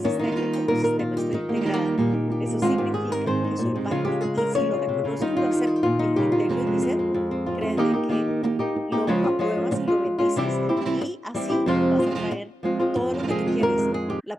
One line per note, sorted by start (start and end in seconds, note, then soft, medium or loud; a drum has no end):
0.04 1.33 D#3 medium
0.04 0.20 A#3 soft
0.04 0.19 C#4 medium
0.04 muted nylon-string guitar stroke medium
0.20 0.25 D#3 soft
0.20 0.26 G3 soft
0.20 1.31 A#3 medium
0.20 0.23 D#4 soft
0.20 0.26 D#4 soft
0.20 0.22 F4 soft
0.20 0.27 F4 soft
0.26 0.30 D#3 soft
0.26 0.31 G3 medium
0.26 0.31 D#4 medium
0.26 0.31 F4 medium
0.31 0.34 D#3 medium
0.31 0.35 G3 medium
0.31 0.35 D#4 medium
0.31 0.36 F4 medium
0.36 0.66 D#3 medium
0.36 0.67 G3 medium
0.36 0.68 D#4 medium
0.36 0.68 F4 medium
0.53 0.68 G4 medium
0.67 1.33 A#2 medium
0.67 0.83 D#3 medium
0.67 0.84 G3 medium
0.67 0.84 D#4 medium
0.67 0.83 F4 medium
0.67 0.83 A#4 loud
0.84 1.00 G3 soft
0.84 1.01 D#4 soft
0.84 1.00 F4 soft
0.84 0.99 A#4 loud
0.99 1.17 F4 medium
0.99 muted nylon-string guitar stroke soft
1.17 1.33 G3 soft
1.17 1.33 D#4 soft
1.17 1.32 F4 soft
1.17 1.33 G4 medium
1.33 2.62 D#3 medium
1.33 2.63 D#4 medium
1.33 muted nylon-string guitar stroke medium
1.49 1.55 A#3 soft
1.49 1.56 D#4 soft
1.49 1.56 G4 soft
1.56 1.60 G3 soft
1.56 1.60 A#3 soft
1.56 1.60 D#4 soft
1.56 1.61 G4 soft
1.61 1.65 G3 medium
1.61 1.65 A#3 medium
1.61 1.65 D#4 medium
1.61 1.65 G4 medium
1.65 1.96 D#3 medium
1.65 1.97 G3 medium
1.65 1.73 G#3 soft
1.65 1.97 A#3 medium
1.65 1.97 D#4 medium
1.65 1.98 G4 medium
1.73 2.62 A#3 soft
1.97 2.62 A#2 medium
1.97 2.13 D#3 medium
1.97 2.13 G3 medium
1.97 2.14 A#3 medium
1.97 2.13 D#4 medium
1.97 2.12 G4 medium
2.13 2.29 A#3 soft
2.13 2.29 D#4 soft
2.13 2.29 G4 soft
2.30 2.61 G4 soft
2.30 muted nylon-string guitar stroke soft
2.46 2.62 A#3 soft
2.46 2.62 D#4 soft
2.46 2.61 G4 soft
2.61 2.77 G#2 medium
2.61 2.78 D#3 medium
2.61 2.78 G#3 medium
2.61 2.78 C4 medium
2.61 2.77 D#4 medium
2.61 2.94 F4 medium
2.61 2.77 G#4 medium
2.78 3.25 D#3 medium
2.78 2.93 G#3 soft
2.78 2.93 C4 soft
2.78 2.94 D#4 soft
2.78 3.27 G4 medium
2.78 2.94 G#4 soft
2.94 3.12 G#4 medium
2.94 muted nylon-string guitar stroke medium
3.10 3.26 G#3 soft
3.10 3.27 C4 soft
3.10 3.26 D#4 soft
3.10 3.26 G#4 soft
3.10 3.27 A#4 medium
3.26 3.42 G#2 medium
3.26 3.42 D#3 medium
3.26 3.43 G#3 medium
3.26 3.43 C4 medium
3.26 3.42 D#4 medium
3.26 3.41 G#4 medium
3.26 3.76 C5 medium
3.42 3.57 G#3 soft
3.42 3.58 C4 soft
3.42 3.58 D#4 soft
3.42 3.58 G#4 soft
3.58 3.75 A#2 medium
3.58 muted nylon-string guitar stroke medium
3.74 3.92 C3 medium
3.74 3.90 G#3 soft
3.74 3.91 C4 soft
3.74 3.91 D#4 soft
3.74 3.90 G#4 soft
3.90 4.06 C#3 medium
3.90 4.06 F3 medium
3.90 4.07 G#3 medium
3.90 4.07 C#4 medium
3.90 4.06 F4 medium
4.05 4.23 C#4 soft
4.05 4.23 F4 soft
4.05 4.21 G4 medium
4.10 4.23 G#3 soft
4.21 4.71 G#4 medium
4.21 muted nylon-string guitar stroke medium
4.38 4.56 C#4 soft
4.38 4.55 F4 soft
4.38 4.55 A#4 medium
4.42 4.55 G#3 soft
4.55 4.71 C#3 medium
4.55 4.71 F3 medium
4.55 4.72 G#3 medium
4.55 4.71 C#4 medium
4.55 4.70 F4 medium
4.55 5.04 C#5 medium
4.71 4.87 G#3 soft
4.71 4.87 C#4 soft
4.71 4.87 F4 soft
4.87 5.05 C3 medium
4.87 muted nylon-string guitar stroke medium
5.04 5.21 C#3 medium
5.04 5.20 G#3 soft
5.04 5.20 C#4 soft
5.04 5.20 F4 soft
5.19 5.52 D#3 medium
5.19 5.52 G3 medium
5.19 5.53 D#4 medium
5.19 5.52 F4 medium
5.37 5.98 D#4 medium
5.37 5.82 F4 medium
5.51 5.84 G3 soft
5.51 5.85 D#4 soft
5.51 5.85 F4 soft
5.51 5.67 G4 loud
5.67 5.76 G#4 loud
5.76 6.15 G4 medium
5.83 6.48 A#2 medium
5.83 6.31 F4 medium
5.83 muted nylon-string guitar stroke soft
5.99 6.49 D#4 medium
6.16 6.34 C#3 medium
6.16 6.33 D#3 soft
6.16 6.34 G3 soft
6.16 6.34 D#4 medium
6.16 6.32 F4 soft
6.16 6.49 G4 loud
6.33 6.50 D#3 medium
6.33 6.50 G3 soft
6.33 6.50 D#4 soft
6.33 6.49 F4 soft
6.49 6.81 F2 medium
6.49 6.81 C3 medium
6.49 6.81 F3 medium
6.49 6.82 G#3 medium
6.49 6.81 C4 medium
6.49 6.80 F4 medium
6.67 7.77 G#3 medium
6.81 7.13 F3 soft
6.81 7.14 G#3 soft
6.81 7.14 C4 soft
6.81 7.13 F4 soft
6.99 7.30 C4 soft
7.14 7.79 F2 medium
7.14 muted nylon-string guitar stroke medium
7.31 7.78 C4 soft
7.46 7.62 F3 soft
7.46 7.62 G#3 soft
7.46 7.62 C4 medium
7.46 7.61 F4 medium
7.63 7.78 F3 soft
7.63 7.79 G#3 soft
7.63 7.79 C4 soft
7.63 7.78 F4 soft
7.78 7.94 D#3 medium
7.78 7.95 A#3 medium
7.78 7.95 D#4 medium
7.78 7.94 G4 medium
7.95 8.10 A#3 soft
7.95 8.11 D#4 soft
7.95 8.10 G4 soft
8.09 8.42 D#3 medium
8.09 8.42 A#3 medium
8.09 8.42 D#4 medium
8.09 8.43 G4 medium
8.09 muted nylon-string guitar stroke medium
8.27 8.42 A#3 soft
8.27 8.43 D#4 soft
8.27 8.43 G4 soft
8.42 8.58 D#3 medium
8.42 8.59 A#3 medium
8.42 8.59 D#4 medium
8.42 8.58 G4 medium
8.42 muted nylon-string guitar stroke medium
8.59 8.75 A#3 soft
8.59 8.75 D#4 soft
8.59 8.75 G4 soft
8.75 muted nylon-string guitar stroke soft
8.92 9.08 A#3 soft
8.92 9.08 D#4 soft
8.92 9.07 G4 soft
9.08 9.23 C#3 medium
9.08 9.23 F3 medium
9.08 9.24 G#3 medium
9.08 9.24 C#4 medium
9.08 9.24 F4 medium
9.25 9.40 G#3 soft
9.25 9.40 C#4 soft
9.25 9.40 F4 soft
9.39 9.71 F3 medium
9.39 9.71 G#3 medium
9.39 9.71 C#4 medium
9.39 9.71 F4 medium
9.39 muted nylon-string guitar stroke medium
9.57 9.72 G#3 soft
9.57 9.72 C#4 soft
9.57 9.72 F4 medium
9.71 9.88 C#3 medium
9.71 9.88 F3 medium
9.71 9.89 G#3 medium
9.71 9.89 C#4 medium
9.71 9.87 F4 medium
9.71 muted nylon-string guitar stroke medium
9.89 10.05 G#3 soft
9.89 10.05 C#4 soft
9.89 10.04 F4 soft
10.05 muted nylon-string guitar stroke medium
10.20 10.37 G#3 soft
10.20 10.37 C#4 soft
10.20 10.36 F4 soft
10.36 10.68 C3 medium
10.36 10.68 E3 medium
10.36 10.69 G3 medium
10.36 10.69 C4 medium
10.36 10.68 E4 medium
10.36 10.68 G4 medium
10.69 10.76 G3 soft
10.69 10.76 C4 soft
10.69 10.76 E4 soft
10.69 11.01 G4 medium
10.76 10.79 E3 soft
10.76 10.80 G3 soft
10.76 10.80 C4 medium
10.76 10.80 E4 medium
10.81 10.84 E3 medium
10.81 10.85 G3 medium
10.81 10.85 C4 medium
10.81 10.85 E4 medium
10.85 11.01 C3 medium
10.85 11.01 E3 medium
10.85 11.01 G3 medium
10.85 11.01 C4 medium
10.85 11.01 E4 medium
11.02 muted nylon-string guitar stroke medium
11.34 11.66 E3 soft
11.34 11.66 G3 soft
11.34 11.67 C4 soft
11.34 11.67 E4 soft
11.34 11.49 G4 medium
11.50 11.67 C4 soft
11.50 11.66 E4 medium
11.50 11.65 G4 medium
11.66 11.98 F2 medium
11.66 11.98 C3 medium
11.66 11.99 F3 medium
11.66 11.98 G#3 medium
11.66 11.98 C4 medium
11.66 11.97 F4 medium
11.98 12.04 C3 soft
11.98 12.05 F3 soft
11.98 12.01 G#3 soft
11.98 12.05 G#3 soft
11.98 12.01 C4 soft
11.98 12.05 C4 soft
11.98 12.01 F4 soft
11.98 12.06 F4 soft
12.06 12.09 C3 soft
12.06 12.09 F3 medium
12.06 12.10 G#3 medium
12.06 12.10 C4 medium
12.06 12.10 F4 medium
12.10 12.14 C3 medium
12.10 12.14 F3 medium
12.10 12.14 G#3 medium
12.10 12.15 C4 medium
12.10 12.15 F4 medium
12.15 12.29 F2 medium
12.15 12.30 C3 medium
12.15 12.30 F3 medium
12.15 12.30 G#3 medium
12.15 12.31 C4 medium
12.15 12.31 F4 medium
12.31 muted nylon-string guitar stroke medium
12.63 12.95 F3 soft
12.63 12.96 G#3 soft
12.63 12.96 C4 soft
12.63 12.96 F4 soft
12.79 12.96 F3 soft
12.79 12.96 G#3 medium
12.79 12.96 C4 medium
12.79 12.95 F4 medium
12.96 13.59 F2 medium
12.96 muted nylon-string guitar stroke medium
13.11 13.17 C3 soft
13.11 13.17 D#3 soft
13.11 13.18 G#3 soft
13.11 13.14 C4 soft
13.11 13.18 C4 soft
13.11 13.14 F4 soft
13.15 13.22 C3 medium
13.15 13.22 D#3 medium
13.15 13.23 C4 soft
13.15 13.18 F4 soft
13.19 13.26 C3 medium
13.19 13.22 G#3 medium
13.19 13.23 F4 medium
13.23 13.58 F2 medium
13.23 13.27 D#3 medium
13.23 13.27 G#3 medium
13.23 13.27 C4 medium
13.23 13.27 F4 medium
13.27 13.59 C3 medium
13.27 13.59 D#3 medium
13.27 13.59 G#3 medium
13.27 13.60 C4 medium
13.27 13.60 F4 medium
13.27 13.47 G#4 medium
13.46 13.78 G#3 medium
13.46 13.62 F4 medium
13.59 13.91 F2 medium
13.59 13.91 C3 medium
13.59 13.91 D#3 medium
13.59 13.92 G#3 medium
13.59 13.92 C4 medium
13.59 13.92 F4 medium
13.59 13.94 A#4 loud
13.78 14.21 G#3 medium
13.92 14.21 G#4 medium
13.92 muted nylon-string guitar stroke medium
14.08 14.21 D#3 soft
14.08 14.21 G#3 soft
14.08 14.21 C4 soft
14.08 14.21 F4 medium
14.08 14.21 G4 medium